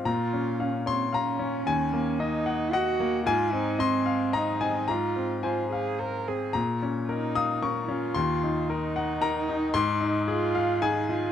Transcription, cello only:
\new Staff \with { instrumentName = "Cello" } { \time 3/4 \key bes \minor \tempo 4 = 112 f'4 des'8 c'8 des'4~ | des'4 ees'4 ges'4 | f'8 ees'8 c'4 ees'4 | f'4 f'8 aes'8 bes'8 aes'8 |
r4 ees'4 des'8 f'8~ | f'4 ees'2~ | ees'4 f'4 ees'8 f'8 | }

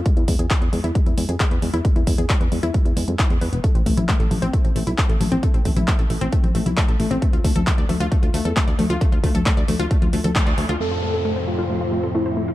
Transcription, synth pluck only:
\new Staff \with { instrumentName = "Synth pluck" } { \time 4/4 \key a \minor \tempo 4 = 134 gis16 e'16 gis16 gis'16 gis16 b'16 gis16 e'16 gis16 e'16 gis16 gis'16 gis16 b'16 gis16 e'16 | gis16 e'16 gis16 gis'16 gis16 b'16 gis16 e'16 gis16 e'16 gis16 gis16 e'16 gis16 b'16 b16 | a16 c'16 a16 e'16 a16 a'16 a16 c'16 a16 c'16 a16 e'16 a16 a'16 a16 c'16 | a16 c'16 a16 e'16 a16 a'16 a16 c'16 a16 c'16 a16 e'16 a16 a'16 a16 c'16 |
a16 f'16 a16 a'16 a16 d''16 a16 f'16 a16 f'16 a16 a'16 a16 d''16 a16 f'16 | a16 f'16 a16 a'16 a16 d''16 a16 f'16 a16 f'16 a16 a'16 a16 d''16 a16 f'16 | a16 f'16 a16 a'16 a16 c''16 a16 f'16 a16 f'16 a16 a'16 a16 c''16 a16 f'16 | }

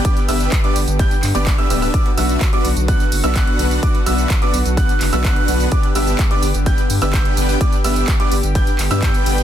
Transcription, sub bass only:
\new Staff \with { instrumentName = "Sub bass" } { \clef bass \time 4/4 \key g \major \tempo 4 = 127 r8 g,,8 r8 g,,16 g,,8 r16 g,16 g,,8 r16 d,,8 | r8 b,,8 r8 b,,16 b,,8 r16 fis,,16 b,,8 r16 b,,8 | r8 b,,8 r8 b,,16 b,,8 r16 fis,,16 b,,8 r16 b,,8 | r8 g,,8 r8 g,,16 g,,8 r16 g,16 g,,8 r16 g,,8 |
r8 g,,8 r8 g,,16 g,,8 r16 g,,16 g,8 r16 g,,8 | }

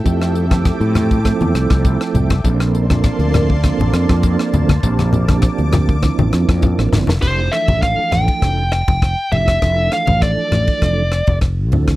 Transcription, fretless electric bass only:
\new Staff \with { instrumentName = "Fretless electric bass" } { \clef bass \time 4/4 \key f \major \tempo 4 = 100 f,4~ f,16 a,4 e,16 c,16 c,8 r16 c,8 | bes,,4~ bes,,16 d,4 a,,16 f,16 f,8 r16 d,8 | bes,,4~ bes,,16 d,4 a,,16 f,16 f,8 a,,16 g,,16 f,,16 | f,,8 r16 a,,8 r16 a,,16 r16 f,,8. f,,8 r16 f,,8 |
f,,8 r16 a,,8 r16 a,,16 r16 f,,8. f,,8. d,8 | }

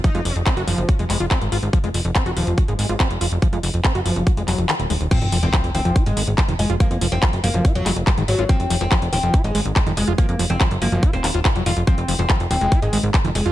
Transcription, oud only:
\new Staff \with { instrumentName = "Oud" } { \time 4/4 \key ees \dorian \tempo 4 = 142 r1 | r1 | r1 | c'8 r16 c'8 r16 c'8 r16 aes16 r4 aes16 r16 |
bes8 r16 c'8 r16 bes8 r16 ges16 r4 ges16 r16 | c'8 r16 c'8 r16 c'8 r16 aes16 r4 aes16 r16 | bes8 r16 c'8 r16 bes8 r16 c'16 r4 f'16 r16 | c'8 r16 c'8 r16 c'8 r16 aes16 r4 aes16 r16 | }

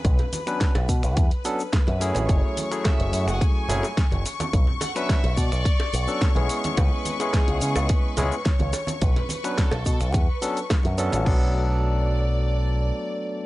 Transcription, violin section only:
\new Staff \with { instrumentName = "Violin section" } { \time 4/4 \key b \dorian \tempo 4 = 107 r2. b'4 | cis''4 e''8. fis''16 gis''4. r8 | r8 fis''16 e''8. d''4. cis''4 | b'4 gis'4 b'4 cis''4 |
b'4 a'4 b'4. r8 | d''1 | }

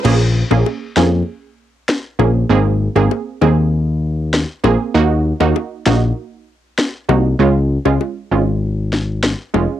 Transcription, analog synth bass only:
\new Staff \with { instrumentName = "Analog synth bass" } { \clef bass \time 4/4 \key bes \minor \tempo 4 = 98 bes,,8. bes,,16 r8 f,8 r4. bes,,8 | aes,,8. aes,,16 r8 ees,4.~ ees,16 r16 bes,,16 r16 | ees,8. ees,16 r8 bes,,8 r4. c,8 | des,8. des,16 r8 aes,,4.~ aes,,16 r16 f,,16 r16 | }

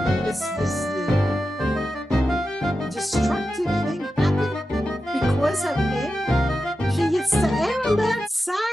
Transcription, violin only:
\new Staff \with { instrumentName = "Violin" } { \time 4/4 \key c \minor \tempo 4 = 116 \tuplet 3/2 { fis'8 fis'8 e'8 } d'2 \tuplet 3/2 { c'8 ees'8 d'8 } | \tuplet 3/2 { ees'8 f'8 g'8 f'8 ees'8 g'8 f'8 g'8 aes'8 f'8 d'8 c'8 } | \tuplet 3/2 { d'8 b8 ees'8 d'8 ees'8 f'8 g'8 ees'8 f'8 g'8 aes'8 g'8 } | \tuplet 3/2 { f'8 ees'8 f'8 g'8 aes'8 g'8 aes'8 bes'8 c''8 d''8 bes'8 aes'8 } | }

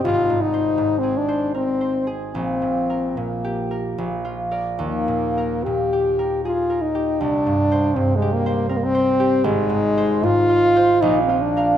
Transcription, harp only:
\new Staff \with { instrumentName = "Harp" } { \time 3/4 \key ees \major \tempo 4 = 77 \tuplet 3/2 { aes,,8 aes,8 c''8 aes,8 aes'8 c''8 bes'8 c''8 aes'8 } | \tuplet 3/2 { bes,,8 bes,8 bes'8 bes,8 g'8 bes'8 bes,,8 f'8 <bes' d''>8 } | \tuplet 3/2 { ees,8 bes,8 bes'8 bes,8 g'8 bes'8 aes'8 bes'8 g'8 } | \tuplet 3/2 { c,8 g,8 c''8 g,8 g'8 c''8 bes'8 c''8 g'8 } |
\tuplet 3/2 { aes,,8 aes,8 c''8 aes,8 f'8 c''8 bes,,8 f'8 <bes' f''>8 } | }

